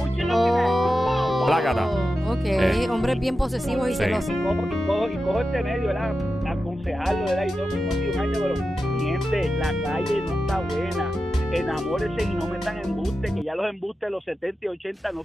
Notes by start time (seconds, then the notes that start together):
Already playing: C3 G3 A#3 E4 A#4 D5 E5 C6
0.00 C2
0.19 F2 F3 A3 G4 D5
0.23 F4
0.65 G4
0.83 A3 E4 G4 A4 G5
1.00 C6
1.05 C2 C3
1.27 C2 A3 E4 G4
1.48 D6
1.71 F2 F4
1.92 C2 C3 F3 A#3 D#4 F4
2.16 D#4
2.56 A3 D#4 F4 C6
2.77 F2 F3
2.98 C2 A3 D#4 F#4
3.42 C2
3.57 D#4
3.63 A#1 A#2 F3 G#3 C#4
4.08 D#4
4.14 F4
4.21 D#4
4.27 F3 G#3 C#4 F4
4.49 F2
4.71 F2 F3 G#3 C#4 D#4 C#6
5.13 A#1 F3 B3 C#4
5.35 C#2 C#3
5.60 B3
5.99 F3 B3 C#4
6.20 G#1 G#2
6.41 G#1 F3 B3 D4
6.84 D#2 A#3 C#4
7.05 F#2 A#5, kick, closed hi-hat
7.10 F#4
7.27 cross-stick, closed hi-hat
7.49 closed hi-hat
7.54 G#4
7.70 F3 A#3 C#4, kick, closed hi-hat
7.75 A#4
7.91 C#2 C#3, kick, cross-stick, closed hi-hat
8.13 C#2 F3 A#3 C#4, closed hi-hat
8.17 G#4
8.34 closed hi-hat
8.55 F#2, kick, closed hi-hat
8.60 F#4
8.77 C2 C3 E3 A#3 C#4, kick, cross-stick, closed hi-hat
8.82 G4
8.99 closed hi-hat
9.21 A4, cross-stick, closed hi-hat
9.42 E3 A#3 C#4 A#4, kick, closed hi-hat
9.63 G2, kick, closed hi-hat
9.85 G2 E3 A#3 C#4 A4 A5, closed hi-hat
10.06 cross-stick, closed hi-hat
10.27 C2 G4, kick, closed hi-hat
10.48 F2 F3 A3 F4 G4, kick, closed hi-hat
10.70 cross-stick, closed hi-hat
10.91 G4 C5, closed hi-hat
11.13 A3 C4 F#4 A4, kick, closed hi-hat
11.34 D2 D3 A4, kick, cross-stick, closed hi-hat
11.56 A1 A3 C4 F#4, closed hi-hat
11.77 G4, closed hi-hat
11.98 A1 F3 A#3 D4 F4, kick, closed hi-hat
12.19 G1 G2, kick, cross-stick, closed hi-hat
12.41 C5, closed hi-hat
12.62 cross-stick, closed hi-hat
12.83 G3 A#3 E4, kick, closed hi-hat
13.05 C2 C3, kick, closed hi-hat
13.26 G2 G3 A#3 E4, closed hi-hat